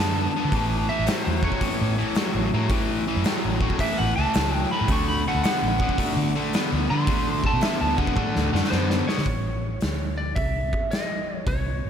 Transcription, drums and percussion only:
0, 0, Header, 1, 2, 480
1, 0, Start_track
1, 0, Key_signature, 3, "major"
1, 0, Tempo, 547445
1, 463, Time_signature, 4, 2, 24, 8
1, 10431, End_track
2, 0, Start_track
2, 0, Title_t, "Drums"
2, 457, Note_on_c, 9, 36, 103
2, 458, Note_on_c, 9, 46, 55
2, 544, Note_off_c, 9, 36, 0
2, 546, Note_off_c, 9, 46, 0
2, 936, Note_on_c, 9, 46, 62
2, 952, Note_on_c, 9, 38, 108
2, 1024, Note_off_c, 9, 46, 0
2, 1039, Note_off_c, 9, 38, 0
2, 1251, Note_on_c, 9, 36, 91
2, 1331, Note_off_c, 9, 36, 0
2, 1331, Note_on_c, 9, 36, 82
2, 1411, Note_on_c, 9, 46, 58
2, 1412, Note_off_c, 9, 36, 0
2, 1412, Note_on_c, 9, 36, 104
2, 1499, Note_off_c, 9, 46, 0
2, 1500, Note_off_c, 9, 36, 0
2, 1882, Note_on_c, 9, 46, 51
2, 1898, Note_on_c, 9, 38, 111
2, 1970, Note_off_c, 9, 46, 0
2, 1986, Note_off_c, 9, 38, 0
2, 2361, Note_on_c, 9, 46, 59
2, 2364, Note_on_c, 9, 36, 109
2, 2449, Note_off_c, 9, 46, 0
2, 2452, Note_off_c, 9, 36, 0
2, 2842, Note_on_c, 9, 46, 58
2, 2858, Note_on_c, 9, 38, 107
2, 2929, Note_off_c, 9, 46, 0
2, 2945, Note_off_c, 9, 38, 0
2, 3162, Note_on_c, 9, 36, 86
2, 3244, Note_off_c, 9, 36, 0
2, 3244, Note_on_c, 9, 36, 77
2, 3325, Note_off_c, 9, 36, 0
2, 3325, Note_on_c, 9, 36, 100
2, 3331, Note_on_c, 9, 46, 60
2, 3412, Note_off_c, 9, 36, 0
2, 3418, Note_off_c, 9, 46, 0
2, 3804, Note_on_c, 9, 46, 57
2, 3819, Note_on_c, 9, 38, 108
2, 3891, Note_off_c, 9, 46, 0
2, 3907, Note_off_c, 9, 38, 0
2, 4280, Note_on_c, 9, 46, 63
2, 4282, Note_on_c, 9, 36, 110
2, 4368, Note_off_c, 9, 46, 0
2, 4369, Note_off_c, 9, 36, 0
2, 4767, Note_on_c, 9, 46, 62
2, 4783, Note_on_c, 9, 38, 112
2, 4855, Note_off_c, 9, 46, 0
2, 4871, Note_off_c, 9, 38, 0
2, 5083, Note_on_c, 9, 36, 89
2, 5164, Note_off_c, 9, 36, 0
2, 5164, Note_on_c, 9, 36, 78
2, 5245, Note_off_c, 9, 36, 0
2, 5245, Note_on_c, 9, 36, 102
2, 5254, Note_on_c, 9, 46, 57
2, 5333, Note_off_c, 9, 36, 0
2, 5341, Note_off_c, 9, 46, 0
2, 5727, Note_on_c, 9, 46, 55
2, 5743, Note_on_c, 9, 38, 101
2, 5815, Note_off_c, 9, 46, 0
2, 5830, Note_off_c, 9, 38, 0
2, 6201, Note_on_c, 9, 36, 105
2, 6201, Note_on_c, 9, 46, 55
2, 6288, Note_off_c, 9, 46, 0
2, 6289, Note_off_c, 9, 36, 0
2, 6520, Note_on_c, 9, 36, 81
2, 6608, Note_off_c, 9, 36, 0
2, 6673, Note_on_c, 9, 46, 57
2, 6688, Note_on_c, 9, 38, 115
2, 6760, Note_off_c, 9, 46, 0
2, 6776, Note_off_c, 9, 38, 0
2, 6998, Note_on_c, 9, 36, 97
2, 7079, Note_off_c, 9, 36, 0
2, 7079, Note_on_c, 9, 36, 91
2, 7152, Note_on_c, 9, 48, 62
2, 7160, Note_off_c, 9, 36, 0
2, 7160, Note_on_c, 9, 36, 97
2, 7239, Note_off_c, 9, 48, 0
2, 7247, Note_off_c, 9, 36, 0
2, 7328, Note_on_c, 9, 38, 60
2, 7415, Note_off_c, 9, 38, 0
2, 7497, Note_on_c, 9, 38, 70
2, 7577, Note_off_c, 9, 38, 0
2, 7577, Note_on_c, 9, 38, 65
2, 7644, Note_off_c, 9, 38, 0
2, 7644, Note_on_c, 9, 38, 80
2, 7731, Note_off_c, 9, 38, 0
2, 7806, Note_on_c, 9, 38, 81
2, 7893, Note_off_c, 9, 38, 0
2, 7968, Note_on_c, 9, 38, 91
2, 8044, Note_off_c, 9, 38, 0
2, 8044, Note_on_c, 9, 38, 91
2, 8105, Note_on_c, 9, 46, 49
2, 8118, Note_on_c, 9, 36, 94
2, 8132, Note_off_c, 9, 38, 0
2, 8193, Note_off_c, 9, 46, 0
2, 8206, Note_off_c, 9, 36, 0
2, 8598, Note_on_c, 9, 46, 48
2, 8614, Note_on_c, 9, 38, 100
2, 8685, Note_off_c, 9, 46, 0
2, 8701, Note_off_c, 9, 38, 0
2, 9085, Note_on_c, 9, 46, 46
2, 9086, Note_on_c, 9, 36, 95
2, 9173, Note_off_c, 9, 46, 0
2, 9174, Note_off_c, 9, 36, 0
2, 9408, Note_on_c, 9, 36, 75
2, 9495, Note_off_c, 9, 36, 0
2, 9570, Note_on_c, 9, 46, 47
2, 9586, Note_on_c, 9, 38, 103
2, 9658, Note_off_c, 9, 46, 0
2, 9674, Note_off_c, 9, 38, 0
2, 10054, Note_on_c, 9, 36, 102
2, 10055, Note_on_c, 9, 46, 41
2, 10142, Note_off_c, 9, 36, 0
2, 10142, Note_off_c, 9, 46, 0
2, 10431, End_track
0, 0, End_of_file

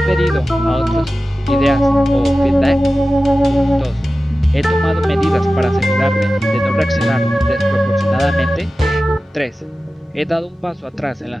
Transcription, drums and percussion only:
0, 0, Header, 1, 2, 480
1, 0, Start_track
1, 0, Key_signature, -1, "minor"
1, 0, Tempo, 594648
1, 1335, Time_signature, 4, 2, 24, 8
1, 9133, End_track
2, 0, Start_track
2, 0, Title_t, "Drums"
2, 215, Note_on_c, 9, 51, 41
2, 296, Note_off_c, 9, 51, 0
2, 378, Note_on_c, 9, 51, 53
2, 459, Note_off_c, 9, 51, 0
2, 698, Note_on_c, 9, 51, 43
2, 779, Note_off_c, 9, 51, 0
2, 861, Note_on_c, 9, 44, 48
2, 861, Note_on_c, 9, 51, 64
2, 942, Note_off_c, 9, 44, 0
2, 942, Note_off_c, 9, 51, 0
2, 1181, Note_on_c, 9, 51, 40
2, 1262, Note_off_c, 9, 51, 0
2, 1340, Note_on_c, 9, 51, 47
2, 1420, Note_off_c, 9, 51, 0
2, 1660, Note_on_c, 9, 51, 42
2, 1740, Note_off_c, 9, 51, 0
2, 1815, Note_on_c, 9, 44, 61
2, 1815, Note_on_c, 9, 51, 57
2, 1896, Note_off_c, 9, 44, 0
2, 1896, Note_off_c, 9, 51, 0
2, 2138, Note_on_c, 9, 51, 40
2, 2219, Note_off_c, 9, 51, 0
2, 2298, Note_on_c, 9, 51, 56
2, 2379, Note_off_c, 9, 51, 0
2, 2623, Note_on_c, 9, 51, 42
2, 2704, Note_off_c, 9, 51, 0
2, 2780, Note_on_c, 9, 44, 43
2, 2780, Note_on_c, 9, 51, 61
2, 2861, Note_off_c, 9, 44, 0
2, 2861, Note_off_c, 9, 51, 0
2, 3104, Note_on_c, 9, 51, 41
2, 3185, Note_off_c, 9, 51, 0
2, 3261, Note_on_c, 9, 51, 48
2, 3341, Note_off_c, 9, 51, 0
2, 3577, Note_on_c, 9, 36, 57
2, 3580, Note_on_c, 9, 51, 43
2, 3658, Note_off_c, 9, 36, 0
2, 3661, Note_off_c, 9, 51, 0
2, 3738, Note_on_c, 9, 44, 48
2, 3738, Note_on_c, 9, 51, 62
2, 3818, Note_off_c, 9, 44, 0
2, 3818, Note_off_c, 9, 51, 0
2, 4062, Note_on_c, 9, 51, 37
2, 4142, Note_off_c, 9, 51, 0
2, 4220, Note_on_c, 9, 51, 58
2, 4301, Note_off_c, 9, 51, 0
2, 4539, Note_on_c, 9, 51, 39
2, 4620, Note_off_c, 9, 51, 0
2, 4699, Note_on_c, 9, 44, 48
2, 4699, Note_on_c, 9, 51, 61
2, 4780, Note_off_c, 9, 44, 0
2, 4780, Note_off_c, 9, 51, 0
2, 5021, Note_on_c, 9, 51, 38
2, 5102, Note_off_c, 9, 51, 0
2, 5179, Note_on_c, 9, 51, 48
2, 5259, Note_off_c, 9, 51, 0
2, 5499, Note_on_c, 9, 51, 38
2, 5580, Note_off_c, 9, 51, 0
2, 5656, Note_on_c, 9, 38, 34
2, 5657, Note_on_c, 9, 44, 49
2, 5657, Note_on_c, 9, 51, 59
2, 5736, Note_off_c, 9, 38, 0
2, 5738, Note_off_c, 9, 44, 0
2, 5738, Note_off_c, 9, 51, 0
2, 5978, Note_on_c, 9, 36, 46
2, 5979, Note_on_c, 9, 51, 38
2, 6059, Note_off_c, 9, 36, 0
2, 6060, Note_off_c, 9, 51, 0
2, 6138, Note_on_c, 9, 51, 53
2, 6218, Note_off_c, 9, 51, 0
2, 6462, Note_on_c, 9, 51, 40
2, 6542, Note_off_c, 9, 51, 0
2, 6617, Note_on_c, 9, 44, 54
2, 6617, Note_on_c, 9, 51, 60
2, 6698, Note_off_c, 9, 44, 0
2, 6698, Note_off_c, 9, 51, 0
2, 6940, Note_on_c, 9, 51, 37
2, 7020, Note_off_c, 9, 51, 0
2, 7097, Note_on_c, 9, 36, 72
2, 7098, Note_on_c, 9, 38, 65
2, 7098, Note_on_c, 9, 49, 66
2, 7178, Note_off_c, 9, 36, 0
2, 7178, Note_off_c, 9, 38, 0
2, 7178, Note_off_c, 9, 49, 0
2, 9133, End_track
0, 0, End_of_file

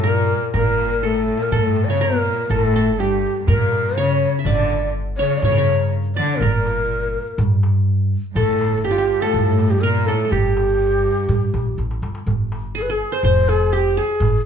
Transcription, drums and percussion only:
0, 0, Header, 1, 2, 480
1, 0, Start_track
1, 0, Tempo, 488202
1, 531, Time_signature, 4, 2, 24, 8
1, 14212, End_track
2, 0, Start_track
2, 0, Title_t, "Darbuka"
2, 535, Note_on_c, 9, 64, 88
2, 633, Note_off_c, 9, 64, 0
2, 772, Note_on_c, 9, 63, 58
2, 870, Note_off_c, 9, 63, 0
2, 1495, Note_on_c, 9, 64, 75
2, 1593, Note_off_c, 9, 64, 0
2, 1732, Note_on_c, 9, 63, 56
2, 1830, Note_off_c, 9, 63, 0
2, 2450, Note_on_c, 9, 64, 73
2, 2548, Note_off_c, 9, 64, 0
2, 2691, Note_on_c, 9, 63, 58
2, 2789, Note_off_c, 9, 63, 0
2, 3413, Note_on_c, 9, 64, 85
2, 3511, Note_off_c, 9, 64, 0
2, 3658, Note_on_c, 9, 63, 58
2, 3757, Note_off_c, 9, 63, 0
2, 4385, Note_on_c, 9, 64, 81
2, 4483, Note_off_c, 9, 64, 0
2, 4624, Note_on_c, 9, 63, 57
2, 4722, Note_off_c, 9, 63, 0
2, 4985, Note_on_c, 9, 62, 23
2, 5083, Note_off_c, 9, 62, 0
2, 5339, Note_on_c, 9, 64, 84
2, 5437, Note_off_c, 9, 64, 0
2, 5589, Note_on_c, 9, 63, 58
2, 5687, Note_off_c, 9, 63, 0
2, 5709, Note_on_c, 9, 62, 21
2, 5807, Note_off_c, 9, 62, 0
2, 5830, Note_on_c, 9, 62, 24
2, 5928, Note_off_c, 9, 62, 0
2, 5952, Note_on_c, 9, 62, 24
2, 6050, Note_off_c, 9, 62, 0
2, 6307, Note_on_c, 9, 64, 90
2, 6405, Note_off_c, 9, 64, 0
2, 6544, Note_on_c, 9, 63, 66
2, 6643, Note_off_c, 9, 63, 0
2, 6906, Note_on_c, 9, 62, 24
2, 7005, Note_off_c, 9, 62, 0
2, 7026, Note_on_c, 9, 62, 22
2, 7124, Note_off_c, 9, 62, 0
2, 7261, Note_on_c, 9, 64, 94
2, 7360, Note_off_c, 9, 64, 0
2, 7504, Note_on_c, 9, 63, 59
2, 7602, Note_off_c, 9, 63, 0
2, 7624, Note_on_c, 9, 62, 25
2, 7722, Note_off_c, 9, 62, 0
2, 7752, Note_on_c, 9, 62, 25
2, 7851, Note_off_c, 9, 62, 0
2, 7990, Note_on_c, 9, 62, 23
2, 8088, Note_off_c, 9, 62, 0
2, 8227, Note_on_c, 9, 64, 87
2, 8326, Note_off_c, 9, 64, 0
2, 8467, Note_on_c, 9, 63, 68
2, 8565, Note_off_c, 9, 63, 0
2, 9191, Note_on_c, 9, 64, 86
2, 9290, Note_off_c, 9, 64, 0
2, 9428, Note_on_c, 9, 63, 64
2, 9526, Note_off_c, 9, 63, 0
2, 9549, Note_on_c, 9, 62, 23
2, 9647, Note_off_c, 9, 62, 0
2, 9668, Note_on_c, 9, 62, 25
2, 9767, Note_off_c, 9, 62, 0
2, 10148, Note_on_c, 9, 64, 79
2, 10247, Note_off_c, 9, 64, 0
2, 10390, Note_on_c, 9, 63, 67
2, 10488, Note_off_c, 9, 63, 0
2, 11101, Note_on_c, 9, 64, 82
2, 11199, Note_off_c, 9, 64, 0
2, 11345, Note_on_c, 9, 63, 62
2, 11444, Note_off_c, 9, 63, 0
2, 11472, Note_on_c, 9, 62, 23
2, 11571, Note_off_c, 9, 62, 0
2, 11591, Note_on_c, 9, 63, 47
2, 11689, Note_off_c, 9, 63, 0
2, 11710, Note_on_c, 9, 62, 60
2, 11808, Note_off_c, 9, 62, 0
2, 11828, Note_on_c, 9, 63, 67
2, 11926, Note_off_c, 9, 63, 0
2, 11945, Note_on_c, 9, 62, 73
2, 12043, Note_off_c, 9, 62, 0
2, 12065, Note_on_c, 9, 64, 81
2, 12164, Note_off_c, 9, 64, 0
2, 12309, Note_on_c, 9, 63, 66
2, 12408, Note_off_c, 9, 63, 0
2, 12546, Note_on_c, 9, 62, 26
2, 12644, Note_off_c, 9, 62, 0
2, 12664, Note_on_c, 9, 62, 22
2, 12762, Note_off_c, 9, 62, 0
2, 13017, Note_on_c, 9, 64, 86
2, 13115, Note_off_c, 9, 64, 0
2, 13254, Note_on_c, 9, 63, 62
2, 13352, Note_off_c, 9, 63, 0
2, 13979, Note_on_c, 9, 64, 99
2, 14077, Note_off_c, 9, 64, 0
2, 14212, End_track
0, 0, End_of_file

